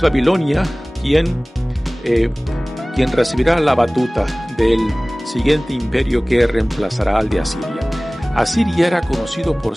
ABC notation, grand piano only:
X:1
M:4/4
L:1/8
Q:"Swing 16ths" 1/4=99
K:C#dor
V:1 name="Grand piano"
[F,A,CD]8 | [D,E,G,B,D]8 | [F,A,CD]8 | [D,E,G,B,]8 |]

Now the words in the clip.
Babilonia quien, eh, quien recibirá la batuta del siguiente imperio que reemplazará al de Asiria. Asiria era conocido por